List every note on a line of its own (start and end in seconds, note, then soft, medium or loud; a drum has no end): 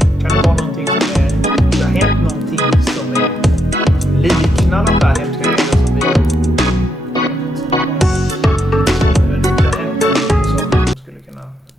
0.00 0.39 F#1 medium
0.00 1.13 F#3 medium
0.00 1.13 A3 medium
0.00 1.13 C#4 medium
0.00 kick medium
0.00 closed hi-hat medium
0.30 0.41 A3 medium
0.30 0.41 C#4 medium
0.30 0.41 F#4 medium
0.30 0.41 A4 loud
0.30 closed hi-hat medium
0.44 0.57 F#1 medium
0.44 kick medium
0.58 cross-stick medium
0.58 closed hi-hat medium
0.87 0.98 A3 medium
0.87 0.98 C#4 medium
0.87 0.98 F#4 medium
0.87 0.98 A4 medium
0.87 closed hi-hat medium
1.01 snare loud
1.01 clap medium
1.15 1.40 G#1 loud
1.15 3.42 G#3 medium
1.15 5.68 B3 medium
1.15 3.42 D#4 medium
1.15 kick loud
1.15 closed hi-hat medium
1.29 closed hi-hat medium
1.44 1.55 G#3 medium
1.44 1.55 B3 medium
1.44 1.55 D#4 medium
1.44 1.55 G#4 medium
1.44 closed hi-hat medium
1.58 1.96 B1 medium
1.58 kick medium
1.72 snare medium
1.72 closed hi-hat medium
2.01 2.26 G#1 loud
2.01 2.13 G#3 medium
2.01 2.13 B3 medium
2.01 2.13 D#4 medium
2.01 2.13 G#4 medium
2.01 closed hi-hat medium
2.30 closed hi-hat medium
2.58 2.70 G#3 medium
2.58 2.70 B3 medium
2.58 2.70 D#4 medium
2.58 2.70 G#4 loud
2.58 closed hi-hat medium
2.73 kick medium
2.87 cross-stick medium
2.87 snare loud
2.87 clap medium
2.87 closed hi-hat medium
3.15 3.27 G#3 medium
3.15 3.27 B3 medium
3.15 3.27 D#4 medium
3.15 3.27 G#4 medium
3.15 closed hi-hat medium
3.44 3.69 E1 loud
3.44 5.70 E3 medium
3.44 5.70 F#4 medium
3.44 5.70 G#4 medium
3.44 kick medium
3.44 closed hi-hat medium
3.58 closed hi-hat soft
3.72 3.84 G#3 medium
3.72 3.84 B3 medium
3.72 3.84 E4 medium
3.72 3.84 F#4 medium
3.72 closed hi-hat medium
3.87 4.24 F#1 medium
3.87 kick medium
4.01 closed hi-hat medium
4.29 4.55 E1 medium
4.29 4.41 G#3 medium
4.29 4.41 B3 medium
4.29 4.41 E4 medium
4.29 4.41 F#4 medium
4.29 snare loud
4.29 clap medium
4.29 closed hi-hat medium
4.44 kick medium
4.58 4.96 E1 loud
4.58 kick medium
4.58 closed hi-hat medium
4.87 4.98 G#3 medium
4.87 4.98 B3 medium
4.87 4.98 E4 medium
4.87 4.98 G#4 loud
4.87 closed hi-hat medium
5.01 5.14 E1 medium
5.01 kick medium
5.15 cross-stick medium
5.15 closed hi-hat medium
5.44 5.55 G#3 medium
5.44 5.55 B3 medium
5.44 5.55 E4 medium
5.44 5.55 G#4 medium
5.44 closed hi-hat medium
5.58 snare loud
5.58 clap medium
5.72 5.98 B1 loud
5.72 7.99 D#3 medium
5.72 7.99 B3 medium
5.72 7.99 C#4 medium
5.72 kick loud
5.72 closed hi-hat medium
5.87 closed hi-hat soft
6.01 6.13 B3 medium
6.01 6.13 C#4 medium
6.01 6.13 D#4 medium
6.01 6.13 F#4 loud
6.01 closed hi-hat medium
6.15 6.53 D#2 medium
6.15 kick medium
6.30 closed hi-hat medium
6.44 closed hi-hat medium
6.58 6.83 B1 loud
6.58 6.70 B3 medium
6.58 6.70 C#4 medium
6.58 6.70 D#4 medium
6.58 6.70 G#4 medium
6.58 snare loud
6.58 clap medium
6.58 closed hi-hat medium
7.15 7.27 B3 medium
7.15 7.27 C#4 medium
7.15 7.27 D#4 medium
7.15 7.27 F#4 medium
7.72 7.84 B3 medium
7.72 7.84 C#4 medium
7.72 7.84 D#4 medium
7.72 7.84 F#4 medium
8.01 8.26 F#1 loud
8.01 10.27 F#3 medium
8.01 10.27 A3 medium
8.01 10.28 C#4 medium
8.01 8.18 F#4 loud
8.01 kick loud
8.01 closed hi-hat medium
8.01 crash medium
8.15 closed hi-hat soft
8.30 8.35 F#4 medium
8.30 8.35 A4 medium
8.30 closed hi-hat medium
8.30 cabasa medium
8.44 8.81 F#1 medium
8.44 8.55 A3 medium
8.44 8.55 C#4 medium
8.44 8.55 F#4 medium
8.44 8.55 G#4 medium
8.44 8.53 A4 medium
8.44 kick medium
8.44 high woodblock medium
8.58 closed hi-hat medium
8.72 8.81 A4 medium
8.72 high woodblock medium
8.86 9.12 E1 medium
8.86 8.95 F#4 medium
8.86 8.93 F#4 medium
8.86 8.93 A4 medium
8.86 snare loud
8.86 clap medium
8.86 closed hi-hat medium
8.86 cabasa medium
9.01 9.12 A3 medium
9.01 9.12 C#4 medium
9.01 9.13 F#4 medium
9.01 9.13 A4 medium
9.01 kick loud
9.15 9.53 F#1 loud
9.15 kick loud
9.15 closed hi-hat medium
9.44 9.50 F#4 medium
9.44 9.53 F#4 medium
9.44 9.50 B4 medium
9.44 closed hi-hat medium
9.44 cabasa medium
9.58 9.71 F#1 loud
9.58 9.70 A3 medium
9.58 9.70 C#4 medium
9.58 9.70 F#4 medium
9.58 9.70 A4 medium
9.58 kick medium
9.73 cross-stick medium
9.73 closed hi-hat medium
9.73 high woodblock medium
10.01 10.13 A3 medium
10.01 10.13 C#4 medium
10.01 10.13 F#4 medium
10.01 10.10 A4 medium
10.01 10.13 A4 medium
10.01 closed hi-hat medium
10.01 cabasa medium
10.15 snare loud
10.15 clap loud
10.15 high woodblock medium
10.30 10.55 G#1 loud
10.30 10.93 G#3 medium
10.30 10.93 B3 medium
10.30 10.93 D#4 medium
10.30 10.47 G#4 loud
10.30 kick loud
10.30 closed hi-hat medium
10.44 closed hi-hat medium
10.58 10.64 D#4 medium
10.58 10.64 G#4 medium
10.58 closed hi-hat medium
10.58 cabasa medium
10.72 10.93 B1 medium
10.72 10.84 G#3 medium
10.72 10.84 B3 medium
10.72 10.84 D#4 medium
10.72 10.81 F#4 medium
10.72 10.84 G#4 medium
10.72 kick medium
10.72 high woodblock medium
10.87 snare medium
10.87 closed hi-hat medium